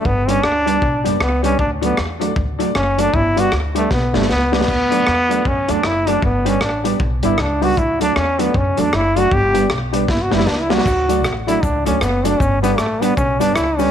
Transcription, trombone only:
0.06 0.31 B3 loud
0.29 0.45 C#4 loud
0.44 1.06 D4 loud
1.22 1.43 B3 loud
1.45 1.59 C#4 loud
1.60 1.70 D4 medium
1.84 1.98 B3 medium
2.76 3.02 C#4 loud
3.00 3.17 D4 loud
3.15 3.41 E4 loud
3.39 3.54 F#4 loud
3.78 3.91 A3 loud
3.93 4.17 B3 medium
4.16 4.30 A3 medium
4.31 4.52 B3 loud
4.55 5.49 B3 loud
5.48 5.73 C#4 medium
5.71 5.88 D4 loud
5.87 6.11 E4 loud
6.09 6.24 D4 loud
6.25 6.49 B3 medium
6.48 6.62 C#4 loud
6.63 6.84 D4 medium
7.25 7.42 E4 medium
7.40 7.65 D4 medium
7.64 7.80 F#4 loud
7.78 8.01 E4 loud
8.03 8.19 D4 loud
8.17 8.43 C#4 loud
8.41 8.59 B3 medium
8.57 8.82 C#4 medium
8.80 8.97 D4 loud
8.95 9.20 E4 loud
9.19 9.36 F#4 loud
9.35 9.72 G4 loud
10.09 10.24 E4 medium
10.22 10.35 F#4 medium
10.35 10.49 E4 medium
10.48 10.62 D4 medium
10.60 10.75 E4 medium
10.74 11.33 F#4 loud
11.48 11.64 E4 loud
11.63 11.87 D4 medium
11.87 12.03 C#4 medium
12.02 12.28 B3 medium
12.27 12.41 D4 loud
12.40 12.62 C#4 loud
12.62 12.79 B3 loud
12.78 13.03 A3 medium
13.02 13.16 B3 loud
13.17 13.41 C#4 medium
13.40 13.57 D4 loud
13.55 13.80 E4 loud
13.78 13.91 C#4 loud

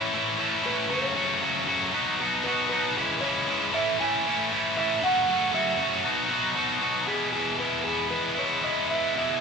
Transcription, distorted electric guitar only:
0.00 0.11 A2 medium
0.00 0.13 E3 medium
0.00 0.12 A3 loud
0.00 0.12 C#4 medium
0.00 0.14 E4 loud
0.13 0.36 A2 medium
0.13 0.37 E3 medium
0.13 0.38 A3 medium
0.13 0.38 C#4 medium
0.13 0.39 E4 medium
0.37 0.60 A2 medium
0.37 0.62 E3 medium
0.37 0.61 A3 medium
0.37 0.62 C#4 loud
0.37 0.63 E4 medium
0.62 0.87 A2 medium
0.62 0.89 E3 medium
0.62 0.88 A3 medium
0.62 0.88 C#4 medium
0.62 0.91 E4 medium
0.88 1.13 F#2 medium
0.88 1.14 C#3 medium
0.88 1.15 F#3 medium
0.88 1.15 A3 loud
0.88 1.15 C#4 loud
0.88 1.16 F#4 loud
1.15 1.39 F#2 medium
1.15 1.40 C#3 medium
1.15 1.41 F#3 medium
1.15 1.41 A3 medium
1.15 1.41 C#4 medium
1.15 1.43 F#4 medium
1.41 1.66 F#2 medium
1.41 1.66 C#3 medium
1.41 1.67 F#3 medium
1.41 1.67 A3 medium
1.41 1.68 C#4 medium
1.41 1.68 F#4 medium
1.67 1.91 F#2 medium
1.67 1.91 C#3 loud
1.67 1.92 F#3 medium
1.67 1.92 A3 loud
1.67 1.92 C#4 loud
1.67 1.92 F#4 medium
1.93 2.19 B2 medium
1.93 2.19 F#3 loud
1.93 2.20 B3 medium
1.93 2.20 D#4 loud
1.93 2.21 F#4 medium
2.20 2.44 B2 medium
2.20 2.45 F#3 medium
2.20 2.46 B3 medium
2.20 2.46 D#4 medium
2.20 2.47 F#4 medium
2.45 2.71 B2 medium
2.45 2.71 F#3 medium
2.45 2.71 B3 medium
2.45 2.72 D#4 loud
2.45 2.72 F#4 loud
2.72 2.95 B2 medium
2.72 2.95 F#3 medium
2.72 2.96 B3 medium
2.72 2.96 D#4 medium
2.72 2.96 F#4 medium
2.97 3.20 C#3 loud
2.97 3.21 E3 loud
2.97 3.22 G#3 loud
2.97 3.22 C#4 medium
2.97 3.24 E4 loud
3.21 3.46 C#3 medium
3.21 3.48 E3 medium
3.21 3.48 G#3 medium
3.21 3.48 C#4 medium
3.21 3.50 E4 medium
3.48 3.72 C#3 medium
3.48 3.73 E3 medium
3.48 3.72 G#3 medium
3.48 3.72 C#4 medium
3.48 3.74 E4 medium
3.72 3.97 A2 loud
3.72 3.99 E3 medium
3.72 3.98 A3 loud
3.72 3.99 C#4 loud
3.72 4.00 E4 loud
3.98 4.24 A2 medium
3.98 4.26 E3 medium
3.98 4.26 A3 medium
3.98 4.26 C#4 loud
3.98 4.28 E4 loud
4.25 4.51 A2 medium
4.25 4.51 E3 medium
4.25 4.52 A3 medium
4.25 4.52 C#4 medium
4.25 4.53 E4 medium
4.52 4.75 A2 medium
4.52 4.77 E3 loud
4.52 4.76 A3 loud
4.52 4.77 C#4 loud
4.52 4.78 E4 loud
4.76 5.00 A2 medium
4.76 5.03 E3 medium
4.76 5.01 A3 loud
4.76 5.01 C#4 medium
4.76 5.04 E4 loud
5.02 5.27 F#2 medium
5.02 5.27 C#3 medium
5.02 5.28 F#3 loud
5.02 5.28 A3 loud
5.02 5.28 C#4 loud
5.02 5.29 F#4 loud
5.28 5.51 F#2 medium
5.28 5.51 C#3 medium
5.28 5.52 F#3 medium
5.28 5.53 A3 medium
5.28 5.53 C#4 medium
5.28 5.54 F#4 medium
5.52 5.75 F#2 medium
5.52 5.76 C#3 medium
5.52 5.77 F#3 medium
5.52 5.78 A3 medium
5.52 5.78 C#4 medium
5.52 5.79 F#4 medium
5.77 6.02 F#2 medium
5.77 6.02 C#3 medium
5.77 6.02 F#3 medium
5.77 6.03 A3 medium
5.77 6.03 C#4 loud
5.77 6.04 F#4 medium
6.03 6.28 B2 loud
6.03 6.29 F#3 medium
6.03 6.29 B3 loud
6.03 6.30 D#4 loud
6.03 6.30 F#4 loud
6.29 6.54 B2 medium
6.29 6.55 F#3 medium
6.29 6.55 B3 medium
6.29 6.55 D#4 medium
6.29 6.56 F#4 loud
6.55 6.80 B2 medium
6.55 6.81 F#3 medium
6.55 6.81 B3 loud
6.55 6.82 D#4 medium
6.55 6.82 F#4 loud
6.82 7.05 B2 medium
6.82 7.06 F#3 medium
6.82 7.07 B3 medium
6.82 7.07 D#4 medium
6.82 7.07 F#4 medium
7.06 7.58 E2 medium
7.06 7.58 B2 loud
7.06 7.35 E3 medium
7.06 7.34 G#3 medium
7.06 7.34 B3 medium
7.06 7.32 E4 medium
7.33 7.59 E3 soft
7.33 7.60 G#3 medium
7.33 7.60 B3 medium
7.33 7.61 E4 medium
7.58 9.14 E2 medium
7.58 8.11 B2 medium
7.58 7.88 E3 medium
7.58 7.87 G#3 medium
7.58 7.86 B3 medium
7.58 7.85 E4 medium
7.85 8.37 E3 medium
7.85 8.37 G#3 medium
7.85 8.35 B3 medium
7.85 8.35 E4 medium
8.35 8.61 E3 medium
8.35 8.63 G#3 medium
8.35 8.63 B3 medium
8.35 8.64 E4 medium
8.62 9.16 E3 medium
8.62 9.16 G#3 medium
8.62 9.16 B3 medium
8.62 9.17 E4 medium
9.15 9.41 E2 medium
9.15 9.41 B2 medium
9.15 9.41 E3 medium
9.15 9.41 G#3 medium
9.15 9.41 B3 medium
9.15 9.40 E4 medium

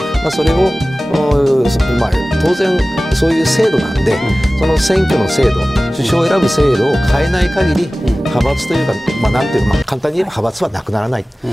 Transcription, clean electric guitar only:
0.00 0.12 G4 medium
0.00 0.13 A#4 loud
0.14 muted clean electric guitar stroke soft
0.33 muted clean electric guitar stroke soft
0.48 0.69 G4 medium
0.48 0.69 A#4 medium
0.48 0.70 D#5 medium
0.81 muted clean electric guitar stroke soft
0.99 1.11 G4 soft
0.99 1.11 A#4 medium
0.99 1.10 D#5 medium
1.13 1.32 G4 medium
1.13 1.32 A#4 medium
1.13 1.32 D#5 medium
1.47 muted clean electric guitar stroke soft
1.65 1.77 G4 medium
1.65 1.77 A#4 medium
1.65 1.76 F5 medium
1.80 1.98 G4 medium
1.80 1.98 A#4 medium
1.80 1.97 D#5 loud
1.98 muted clean electric guitar stroke soft
2.13 muted clean electric guitar stroke soft
2.31 2.43 G4 soft
2.31 2.43 A#4 medium
2.31 2.42 D#5 medium
2.47 muted clean electric guitar stroke soft
2.65 muted clean electric guitar stroke soft
2.98 3.11 G4 medium
2.98 3.11 A#4 medium
2.98 3.12 D#5 medium
3.12 muted clean electric guitar stroke soft
3.31 muted clean electric guitar stroke medium
3.45 3.63 G4 medium
3.45 3.64 A#4 medium
3.45 3.63 D#5 medium
3.64 muted clean electric guitar stroke medium
3.97 muted clean electric guitar stroke medium
4.11 4.33 G4 medium
4.11 4.31 A#4 loud
4.11 4.30 F5 loud
4.30 muted clean electric guitar stroke soft
4.45 muted clean electric guitar stroke soft
4.63 4.77 G4 medium
4.63 4.77 A#4 medium
4.63 4.77 D#5 medium
4.78 muted clean electric guitar stroke soft
4.96 muted clean electric guitar stroke soft
5.10 5.41 G4 loud
5.10 5.41 A#4 medium
5.10 5.42 D#5 medium
5.62 muted clean electric guitar stroke medium
5.77 5.95 G4 medium
5.77 5.95 A#4 medium
5.77 5.96 D#5 medium
6.10 muted clean electric guitar stroke soft
6.28 6.40 G4 medium
6.28 6.40 A#4 medium
6.28 6.39 D#5 medium
6.42 6.61 G4 medium
6.42 6.61 A#4 medium
6.42 6.62 D#5 loud
6.76 muted clean electric guitar stroke soft
6.94 7.06 G4 medium
6.94 7.06 A#4 medium
6.94 7.05 F5 medium
7.08 7.27 G4 medium
7.08 7.27 A#4 medium
7.08 7.26 D#5 loud
7.28 muted clean electric guitar stroke soft
7.42 muted clean electric guitar stroke soft
7.60 7.72 G4 medium
7.60 7.72 A#4 medium
7.60 7.72 D#5 medium
7.76 muted clean electric guitar stroke soft
7.93 muted clean electric guitar stroke medium
8.25 8.40 G4 medium
8.25 8.41 A#4 medium
8.25 8.40 D#5 medium
8.60 muted clean electric guitar stroke soft
8.74 8.93 G4 medium
8.74 8.93 A#4 medium
8.74 8.92 D#5 loud
8.93 muted clean electric guitar stroke soft
9.26 muted clean electric guitar stroke medium
9.41 9.59 G4 medium
9.41 9.59 A#4 loud
9.41 9.59 F5 loud
9.59 muted clean electric guitar stroke soft
9.74 9.82 G4 medium
9.74 9.82 A#4 loud
9.74 9.82 D#5 medium

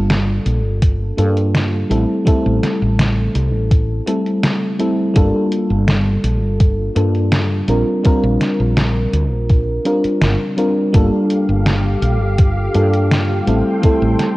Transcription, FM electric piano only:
0.00 1.13 G3 medium
0.00 1.14 A#3 medium
0.00 1.14 D4 medium
0.00 1.14 F4 medium
0.00 1.15 A4 medium
1.17 1.86 G3 medium
1.17 1.86 A#3 medium
1.17 1.86 D4 medium
1.17 1.86 F4 medium
1.17 1.87 A4 medium
1.90 2.22 G3 medium
1.90 2.22 A3 medium
1.90 2.23 C4 medium
1.90 2.23 E4 medium
1.90 2.23 A4 medium
2.25 4.02 G3 medium
2.25 4.03 A3 medium
2.25 4.03 C4 medium
2.25 4.03 E4 medium
2.25 4.04 A4 loud
4.07 4.75 G3 medium
4.07 4.75 A3 medium
4.07 4.75 C4 medium
4.07 4.76 E4 medium
4.07 4.76 A4 medium
4.79 5.11 G3 medium
4.79 5.11 A3 medium
4.79 5.12 C4 medium
4.79 5.12 E4 medium
4.79 5.12 A4 medium
5.14 6.91 G3 medium
5.14 6.92 A#3 medium
5.14 6.92 D4 medium
5.14 6.93 F4 medium
5.14 6.93 A4 loud
6.96 7.64 G3 medium
6.96 7.64 A#3 medium
6.96 7.65 D4 medium
6.96 7.65 F4 medium
6.96 7.65 A4 medium
7.68 8.00 G3 medium
7.68 8.01 C4 medium
7.68 8.01 D4 medium
7.68 8.01 F4 medium
7.68 8.01 A#4 medium
8.03 9.81 G3 medium
8.03 9.81 C4 medium
8.03 9.81 D4 medium
8.03 9.82 F4 medium
8.03 9.82 A#4 loud
9.85 10.53 G3 medium
9.85 10.53 C4 medium
9.85 10.54 D4 medium
9.85 10.54 F4 medium
9.85 10.54 A#4 medium
10.57 10.89 G3 medium
10.57 10.90 C4 medium
10.57 10.90 D4 medium
10.57 10.90 F4 medium
10.57 10.90 A#4 medium
10.93 12.70 G3 loud
10.93 12.70 A#3 medium
10.93 12.71 D4 medium
10.93 12.71 F4 medium
10.93 12.71 A4 loud
12.74 13.43 G3 medium
12.74 13.43 A#3 medium
12.74 13.43 D4 medium
12.74 13.43 F4 medium
12.74 13.43 A4 medium
13.46 13.79 G3 medium
13.46 13.79 A3 medium
13.46 13.79 C4 medium
13.46 13.79 E4 medium
13.46 13.80 A4 medium
13.82 14.37 G3 medium
13.82 14.37 A3 medium
13.82 14.37 C4 medium
13.82 14.37 E4 medium
13.82 14.37 A4 loud

